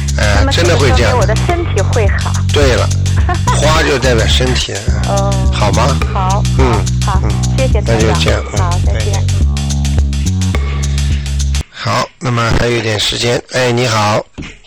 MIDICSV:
0, 0, Header, 1, 3, 480
1, 0, Start_track
1, 0, Tempo, 566038
1, 298, Time_signature, 4, 2, 24, 8
1, 9846, End_track
2, 0, Start_track
2, 0, Title_t, "Fretless electric bass"
2, 0, Program_c, 0, 35
2, 0, Note_on_c, 0, 37, 88
2, 266, Note_off_c, 0, 37, 0
2, 295, Note_on_c, 0, 30, 105
2, 984, Note_off_c, 0, 30, 0
2, 1018, Note_on_c, 0, 35, 98
2, 1218, Note_off_c, 0, 35, 0
2, 2216, Note_on_c, 0, 30, 95
2, 2905, Note_off_c, 0, 30, 0
2, 2939, Note_on_c, 0, 35, 97
2, 3138, Note_off_c, 0, 35, 0
2, 3417, Note_on_c, 0, 37, 90
2, 3865, Note_off_c, 0, 37, 0
2, 4135, Note_on_c, 0, 35, 104
2, 4825, Note_off_c, 0, 35, 0
2, 4852, Note_on_c, 0, 39, 99
2, 5055, Note_off_c, 0, 39, 0
2, 5093, Note_on_c, 0, 35, 87
2, 6023, Note_off_c, 0, 35, 0
2, 6056, Note_on_c, 0, 35, 94
2, 6745, Note_off_c, 0, 35, 0
2, 6783, Note_on_c, 0, 39, 101
2, 6980, Note_off_c, 0, 39, 0
2, 7256, Note_on_c, 0, 30, 89
2, 7945, Note_off_c, 0, 30, 0
2, 7975, Note_on_c, 0, 37, 102
2, 8665, Note_off_c, 0, 37, 0
2, 8696, Note_on_c, 0, 42, 97
2, 8897, Note_off_c, 0, 42, 0
2, 8936, Note_on_c, 0, 37, 92
2, 9846, Note_off_c, 0, 37, 0
2, 9846, End_track
3, 0, Start_track
3, 0, Title_t, "Drums"
3, 72, Note_on_c, 9, 82, 85
3, 156, Note_off_c, 9, 82, 0
3, 194, Note_on_c, 9, 46, 55
3, 199, Note_on_c, 9, 82, 47
3, 279, Note_off_c, 9, 46, 0
3, 284, Note_off_c, 9, 82, 0
3, 296, Note_on_c, 9, 36, 110
3, 311, Note_on_c, 9, 82, 33
3, 381, Note_off_c, 9, 36, 0
3, 396, Note_off_c, 9, 82, 0
3, 437, Note_on_c, 9, 46, 41
3, 521, Note_off_c, 9, 46, 0
3, 551, Note_on_c, 9, 82, 85
3, 636, Note_off_c, 9, 82, 0
3, 675, Note_on_c, 9, 46, 54
3, 680, Note_on_c, 9, 82, 48
3, 759, Note_off_c, 9, 46, 0
3, 764, Note_off_c, 9, 82, 0
3, 776, Note_on_c, 9, 36, 109
3, 791, Note_on_c, 9, 82, 35
3, 861, Note_off_c, 9, 36, 0
3, 876, Note_off_c, 9, 82, 0
3, 916, Note_on_c, 9, 46, 29
3, 1000, Note_off_c, 9, 46, 0
3, 1032, Note_on_c, 9, 82, 89
3, 1117, Note_off_c, 9, 82, 0
3, 1155, Note_on_c, 9, 46, 58
3, 1160, Note_on_c, 9, 82, 48
3, 1240, Note_off_c, 9, 46, 0
3, 1245, Note_off_c, 9, 82, 0
3, 1257, Note_on_c, 9, 36, 112
3, 1267, Note_on_c, 9, 37, 90
3, 1272, Note_on_c, 9, 82, 39
3, 1341, Note_off_c, 9, 36, 0
3, 1352, Note_off_c, 9, 37, 0
3, 1357, Note_off_c, 9, 82, 0
3, 1511, Note_on_c, 9, 82, 85
3, 1595, Note_off_c, 9, 82, 0
3, 1635, Note_on_c, 9, 46, 54
3, 1640, Note_on_c, 9, 82, 46
3, 1720, Note_off_c, 9, 46, 0
3, 1725, Note_off_c, 9, 82, 0
3, 1736, Note_on_c, 9, 36, 106
3, 1750, Note_on_c, 9, 82, 36
3, 1821, Note_off_c, 9, 36, 0
3, 1835, Note_off_c, 9, 82, 0
3, 1873, Note_on_c, 9, 46, 43
3, 1958, Note_off_c, 9, 46, 0
3, 1988, Note_on_c, 9, 82, 86
3, 2073, Note_off_c, 9, 82, 0
3, 2113, Note_on_c, 9, 46, 53
3, 2118, Note_on_c, 9, 82, 46
3, 2198, Note_off_c, 9, 46, 0
3, 2203, Note_off_c, 9, 82, 0
3, 2216, Note_on_c, 9, 36, 100
3, 2228, Note_on_c, 9, 82, 31
3, 2300, Note_off_c, 9, 36, 0
3, 2313, Note_off_c, 9, 82, 0
3, 2356, Note_on_c, 9, 46, 42
3, 2441, Note_off_c, 9, 46, 0
3, 2467, Note_on_c, 9, 82, 83
3, 2552, Note_off_c, 9, 82, 0
3, 2593, Note_on_c, 9, 46, 53
3, 2598, Note_on_c, 9, 82, 43
3, 2678, Note_off_c, 9, 46, 0
3, 2683, Note_off_c, 9, 82, 0
3, 2695, Note_on_c, 9, 36, 101
3, 2710, Note_on_c, 9, 82, 33
3, 2780, Note_off_c, 9, 36, 0
3, 2795, Note_off_c, 9, 82, 0
3, 2836, Note_on_c, 9, 46, 29
3, 2920, Note_off_c, 9, 46, 0
3, 2949, Note_on_c, 9, 82, 85
3, 3034, Note_off_c, 9, 82, 0
3, 3072, Note_on_c, 9, 46, 52
3, 3077, Note_on_c, 9, 82, 46
3, 3157, Note_off_c, 9, 46, 0
3, 3162, Note_off_c, 9, 82, 0
3, 3175, Note_on_c, 9, 36, 117
3, 3184, Note_on_c, 9, 37, 89
3, 3189, Note_on_c, 9, 82, 39
3, 3260, Note_off_c, 9, 36, 0
3, 3269, Note_off_c, 9, 37, 0
3, 3274, Note_off_c, 9, 82, 0
3, 3313, Note_on_c, 9, 46, 31
3, 3397, Note_off_c, 9, 46, 0
3, 3429, Note_on_c, 9, 82, 86
3, 3514, Note_off_c, 9, 82, 0
3, 3549, Note_on_c, 9, 46, 49
3, 3554, Note_on_c, 9, 82, 49
3, 3633, Note_off_c, 9, 46, 0
3, 3639, Note_off_c, 9, 82, 0
3, 3655, Note_on_c, 9, 36, 107
3, 3666, Note_on_c, 9, 82, 35
3, 3740, Note_off_c, 9, 36, 0
3, 3750, Note_off_c, 9, 82, 0
3, 3787, Note_on_c, 9, 46, 44
3, 3872, Note_off_c, 9, 46, 0
3, 3904, Note_on_c, 9, 82, 81
3, 3989, Note_off_c, 9, 82, 0
3, 4029, Note_on_c, 9, 46, 52
3, 4034, Note_on_c, 9, 82, 47
3, 4114, Note_off_c, 9, 46, 0
3, 4119, Note_off_c, 9, 82, 0
3, 4135, Note_on_c, 9, 36, 105
3, 4148, Note_on_c, 9, 82, 33
3, 4219, Note_off_c, 9, 36, 0
3, 4232, Note_off_c, 9, 82, 0
3, 4269, Note_on_c, 9, 46, 41
3, 4354, Note_off_c, 9, 46, 0
3, 4386, Note_on_c, 9, 82, 77
3, 4470, Note_off_c, 9, 82, 0
3, 4509, Note_on_c, 9, 46, 54
3, 4514, Note_on_c, 9, 82, 44
3, 4594, Note_off_c, 9, 46, 0
3, 4599, Note_off_c, 9, 82, 0
3, 4614, Note_on_c, 9, 36, 101
3, 4625, Note_on_c, 9, 82, 31
3, 4699, Note_off_c, 9, 36, 0
3, 4710, Note_off_c, 9, 82, 0
3, 4748, Note_on_c, 9, 46, 28
3, 4833, Note_off_c, 9, 46, 0
3, 4866, Note_on_c, 9, 82, 82
3, 4951, Note_off_c, 9, 82, 0
3, 4990, Note_on_c, 9, 46, 54
3, 4995, Note_on_c, 9, 82, 45
3, 5075, Note_off_c, 9, 46, 0
3, 5080, Note_off_c, 9, 82, 0
3, 5095, Note_on_c, 9, 36, 109
3, 5101, Note_on_c, 9, 37, 84
3, 5106, Note_on_c, 9, 82, 37
3, 5179, Note_off_c, 9, 36, 0
3, 5186, Note_off_c, 9, 37, 0
3, 5191, Note_off_c, 9, 82, 0
3, 5344, Note_on_c, 9, 82, 82
3, 5429, Note_off_c, 9, 82, 0
3, 5469, Note_on_c, 9, 46, 54
3, 5474, Note_on_c, 9, 82, 42
3, 5554, Note_off_c, 9, 46, 0
3, 5559, Note_off_c, 9, 82, 0
3, 5575, Note_on_c, 9, 36, 108
3, 5585, Note_on_c, 9, 82, 35
3, 5660, Note_off_c, 9, 36, 0
3, 5670, Note_off_c, 9, 82, 0
3, 5709, Note_on_c, 9, 46, 45
3, 5794, Note_off_c, 9, 46, 0
3, 5824, Note_on_c, 9, 82, 79
3, 5909, Note_off_c, 9, 82, 0
3, 5949, Note_on_c, 9, 46, 54
3, 5954, Note_on_c, 9, 82, 45
3, 6034, Note_off_c, 9, 46, 0
3, 6039, Note_off_c, 9, 82, 0
3, 6055, Note_on_c, 9, 36, 102
3, 6065, Note_on_c, 9, 82, 31
3, 6140, Note_off_c, 9, 36, 0
3, 6150, Note_off_c, 9, 82, 0
3, 6190, Note_on_c, 9, 46, 42
3, 6275, Note_off_c, 9, 46, 0
3, 6304, Note_on_c, 9, 82, 82
3, 6389, Note_off_c, 9, 82, 0
3, 6430, Note_on_c, 9, 46, 52
3, 6435, Note_on_c, 9, 82, 39
3, 6515, Note_off_c, 9, 46, 0
3, 6520, Note_off_c, 9, 82, 0
3, 6536, Note_on_c, 9, 36, 99
3, 6547, Note_on_c, 9, 82, 33
3, 6621, Note_off_c, 9, 36, 0
3, 6632, Note_off_c, 9, 82, 0
3, 6670, Note_on_c, 9, 46, 30
3, 6754, Note_off_c, 9, 46, 0
3, 6786, Note_on_c, 9, 82, 79
3, 6871, Note_off_c, 9, 82, 0
3, 6910, Note_on_c, 9, 46, 58
3, 6915, Note_on_c, 9, 82, 46
3, 6994, Note_off_c, 9, 46, 0
3, 6999, Note_off_c, 9, 82, 0
3, 7017, Note_on_c, 9, 36, 109
3, 7022, Note_on_c, 9, 37, 90
3, 7027, Note_on_c, 9, 82, 38
3, 7102, Note_off_c, 9, 36, 0
3, 7107, Note_off_c, 9, 37, 0
3, 7112, Note_off_c, 9, 82, 0
3, 7266, Note_on_c, 9, 82, 79
3, 7351, Note_off_c, 9, 82, 0
3, 7390, Note_on_c, 9, 46, 55
3, 7395, Note_on_c, 9, 82, 44
3, 7475, Note_off_c, 9, 46, 0
3, 7480, Note_off_c, 9, 82, 0
3, 7496, Note_on_c, 9, 36, 96
3, 7508, Note_on_c, 9, 82, 35
3, 7581, Note_off_c, 9, 36, 0
3, 7592, Note_off_c, 9, 82, 0
3, 7633, Note_on_c, 9, 46, 47
3, 7717, Note_off_c, 9, 46, 0
3, 7747, Note_on_c, 9, 82, 78
3, 7832, Note_off_c, 9, 82, 0
3, 7874, Note_on_c, 9, 46, 54
3, 7879, Note_on_c, 9, 82, 44
3, 7958, Note_off_c, 9, 46, 0
3, 7963, Note_off_c, 9, 82, 0
3, 7977, Note_on_c, 9, 36, 96
3, 7987, Note_on_c, 9, 82, 29
3, 8062, Note_off_c, 9, 36, 0
3, 8072, Note_off_c, 9, 82, 0
3, 8113, Note_on_c, 9, 46, 47
3, 8198, Note_off_c, 9, 46, 0
3, 8227, Note_on_c, 9, 82, 72
3, 8312, Note_off_c, 9, 82, 0
3, 8350, Note_on_c, 9, 46, 55
3, 8355, Note_on_c, 9, 82, 41
3, 8435, Note_off_c, 9, 46, 0
3, 8440, Note_off_c, 9, 82, 0
3, 8456, Note_on_c, 9, 36, 102
3, 8467, Note_on_c, 9, 82, 33
3, 8541, Note_off_c, 9, 36, 0
3, 8552, Note_off_c, 9, 82, 0
3, 8589, Note_on_c, 9, 46, 30
3, 8673, Note_off_c, 9, 46, 0
3, 8706, Note_on_c, 9, 82, 80
3, 8791, Note_off_c, 9, 82, 0
3, 8831, Note_on_c, 9, 46, 59
3, 8836, Note_on_c, 9, 82, 45
3, 8916, Note_off_c, 9, 46, 0
3, 8921, Note_off_c, 9, 82, 0
3, 8936, Note_on_c, 9, 36, 112
3, 8943, Note_on_c, 9, 37, 84
3, 8948, Note_on_c, 9, 82, 36
3, 9021, Note_off_c, 9, 36, 0
3, 9028, Note_off_c, 9, 37, 0
3, 9033, Note_off_c, 9, 82, 0
3, 9186, Note_on_c, 9, 82, 83
3, 9270, Note_off_c, 9, 82, 0
3, 9310, Note_on_c, 9, 46, 62
3, 9315, Note_on_c, 9, 82, 41
3, 9394, Note_off_c, 9, 46, 0
3, 9399, Note_off_c, 9, 82, 0
3, 9416, Note_on_c, 9, 36, 100
3, 9425, Note_on_c, 9, 82, 33
3, 9501, Note_off_c, 9, 36, 0
3, 9510, Note_off_c, 9, 82, 0
3, 9548, Note_on_c, 9, 46, 51
3, 9633, Note_off_c, 9, 46, 0
3, 9666, Note_on_c, 9, 82, 75
3, 9751, Note_off_c, 9, 82, 0
3, 9792, Note_on_c, 9, 46, 60
3, 9797, Note_on_c, 9, 82, 43
3, 9846, Note_off_c, 9, 46, 0
3, 9846, Note_off_c, 9, 82, 0
3, 9846, End_track
0, 0, End_of_file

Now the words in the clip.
呃真的会这样我的身体会好。对了，花就代表身体，嗯，哦，好吗？好，嗯，好，嗯，谢谢那台长就这样，嗯，好，再见，。嗯。好，那么还有一点时间，哎，你好，